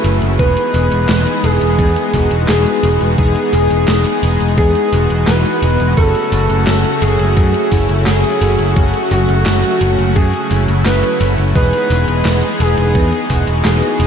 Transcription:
Already playing: C#3 F#3 A3 C#4 E4 F#4 B4
0.04 F#1, open hi-hat
0.22 F#1, closed hi-hat
0.39 E1 E3 G#3 B3 D#4 G#4 B4, kick, closed hi-hat
0.57 closed hi-hat
0.74 E1, open hi-hat
0.92 E1, closed hi-hat
1.09 E1, snare, clap, closed hi-hat
1.27 closed hi-hat
1.44 E1 G#4, open hi-hat
1.61 E1, closed hi-hat
1.79 E2, kick, closed hi-hat
1.96 closed hi-hat
2.14 E1 E3 G#3 B3 D#4 F#4, kick, open hi-hat
2.31 E1, closed hi-hat
2.48 E1 G#4, snare, clap, closed hi-hat
2.66 closed hi-hat
2.83 E1, open hi-hat
3.01 E1, closed hi-hat
3.18 E1 E3 G#3 B3 D#4 G#4, kick, closed hi-hat
3.36 closed hi-hat
3.53 E1 G#4, open hi-hat
3.71 E1, closed hi-hat
3.88 E1, snare, clap, closed hi-hat
4.05 closed hi-hat
4.23 E1, open hi-hat
4.40 E1, closed hi-hat
4.58 E2 G#4, kick, closed hi-hat
4.75 closed hi-hat
4.93 E1 E3 G#3 B3 D#4 F#4, open hi-hat
5.10 E1, closed hi-hat
5.27 E1 B4, snare, clap, closed hi-hat
5.45 closed hi-hat
5.62 E1, open hi-hat
5.80 E1, closed hi-hat
5.97 F#1 C#3 F#3 A3 C#4 F#4 A4, kick, closed hi-hat
6.15 closed hi-hat
6.32 F#1, open hi-hat
6.50 F#1, closed hi-hat
6.67 F#1, snare, clap, closed hi-hat
6.84 closed hi-hat
7.02 F#1 G#4, open hi-hat
7.19 F#1, closed hi-hat
7.37 F#2, kick, closed hi-hat
7.54 closed hi-hat
7.72 F#1 A3 C#4 E4, kick, open hi-hat
7.89 F#1, closed hi-hat
8.06 F#1 G#4, snare, clap, closed hi-hat
8.24 closed hi-hat
8.41 F#1, open hi-hat
8.59 F#1, closed hi-hat
8.76 F#1 A3 C#4 F#4, kick, closed hi-hat
8.94 closed hi-hat
9.11 F#1 F#4, open hi-hat
9.29 F#1, closed hi-hat
9.46 F#1, snare, clap, closed hi-hat
9.63 closed hi-hat
9.81 F#1, open hi-hat
9.98 F#1, closed hi-hat
10.16 F#2 G#4, kick, closed hi-hat
10.33 closed hi-hat
10.51 F#1 A3 C#4 E4, open hi-hat
10.68 F#1, closed hi-hat
10.86 F#1 B4, snare, clap, closed hi-hat
11.03 closed hi-hat
11.21 F#1, open hi-hat
11.38 F#1, closed hi-hat
11.55 E1 E3 G#3 B3 D#4 G#4 B4, kick, closed hi-hat
11.73 closed hi-hat
11.90 E1, open hi-hat
12.08 E1, closed hi-hat
12.25 E1, snare, clap, closed hi-hat
12.43 closed hi-hat
12.60 E1 G#4, open hi-hat
12.78 E1, closed hi-hat
12.95 E2, kick, closed hi-hat
13.12 closed hi-hat
13.30 E1 E3 G#3 B3 D#4 F#4, kick, open hi-hat
13.47 E1, closed hi-hat
13.65 E1 G#4, snare, clap, closed hi-hat
13.82 closed hi-hat
14.00 E1, open hi-hat

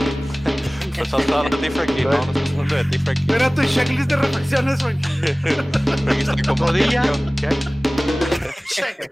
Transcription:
Already playing: C#2
0.01 snare, closed hi-hat
0.06 snare, closed hi-hat
0.11 closed hi-hat
0.34 closed hi-hat
0.48 snare
0.58 closed hi-hat
0.81 closed hi-hat
0.95 closed hi-hat
1.05 closed hi-hat
1.18 snare
1.28 snare, closed hi-hat
1.52 snare, closed hi-hat
1.75 snare, closed hi-hat
1.88 snare, closed hi-hat
1.99 F#1, closed hi-hat
2.12 snare
2.22 closed hi-hat
2.35 snare
2.46 closed hi-hat
2.69 closed hi-hat
2.93 closed hi-hat
3.06 closed hi-hat
3.16 closed hi-hat
3.29 snare
3.39 closed hi-hat
3.63 snare, closed hi-hat
3.76 snare
3.86 closed hi-hat
4.10 closed hi-hat
4.23 snare
4.33 closed hi-hat
4.56 closed hi-hat
4.80 closed hi-hat
5.03 closed hi-hat
5.27 closed hi-hat
5.50 snare, closed hi-hat
5.74 C#2, closed hi-hat
5.87 snare
5.97 closed hi-hat
6.10 snare
6.21 closed hi-hat
6.44 closed hi-hat
6.57 closed hi-hat
6.67 closed hi-hat
6.80 snare
6.90 closed hi-hat
7.04 snare
7.14 closed hi-hat
7.38 closed hi-hat
7.51 snare
7.61 closed hi-hat
7.85 snare, closed hi-hat
7.98 snare, closed hi-hat
8.08 snare, closed hi-hat
8.21 snare, closed hi-hat
8.32 snare, closed hi-hat

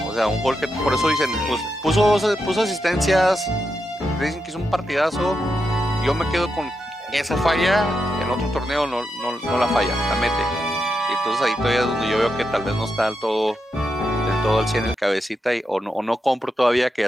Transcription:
Already playing: F5
0.25 A1 A2 F3 A3 D4 F4 A4
0.52 F1 E5
0.58 E2
0.65 F2
0.72 F#2
0.78 G1 G2 G3 A#3 D4 G4 A4 C6
1.32 D2 D3 G3 A#3 D4 G4 A4 A#5
1.59 A5
1.85 A1 A2 E3 A3 C#4 G4 A4 G5
2.13 E5
2.39 E1 E2 E3 A3 C#4 G4 A4 G5
2.66 F5
2.92 D2 D3 F3 A3 D4 F4 A4
3.46 A1 A2 F3 A3 D4 F4 A4
4.00 D2 D3 F3 A3 D4 F4 A4
4.56 A1 A2 F3 A3 D4 F4 A4
4.87 C5
5.12 D2 D3 F#3 C#4 D4 F#4 A4 D5 B5
5.38 A1 A2 F#3 C#4 D4 F#4
5.42 A4 F#5
5.71 A5
5.97 F#5
6.21 D2 D3 F#3 C#4 D4 F#4 A4 F#5 A5 C#6
6.52 A5
6.76 F#5 A5
7.06 F#5
7.29 B1 B2 F#3 B3 D#4 F#4 A4 D#5 A5
7.54 F#1 F#2 F#3 B3 D#4 A4
7.59 A4
7.82 B5
8.36 B1 B2 F#3 B3 D#4 A4 A5
8.65 C#6
8.92 B5
9.19 C#5
9.39 E2 E3 B3 D4 D6
9.44 E2 D4 E4 G#4 B4 E5 C#6
9.68 B1 B2 E3 B3 D4 E4 G#4
9.73 G#5
9.98 D5 G#5 B5
10.50 E2 E3 B3 D4 E4 G#4 D6
11.05 B5
11.31 G#5
11.57 A1 A2 E3 A3 D4 G4 A4 E5 A5
11.81 E1 E2 E3 A3 D4 G4 A4
11.86 G4
12.64 A1 A2 E3 A3 C#4 G4 A4 C#6
13.48 C#5
13.73 D2 D3 E3 A3 D4 E4 F#4 A4 D5 D6
13.99 A1 A2 E3 A3 D4 E4 F#4
14.03 F#4 E5
14.31 A5
14.57 F#5
14.81 D2 D3 E3 A3 D4 E4 F#4

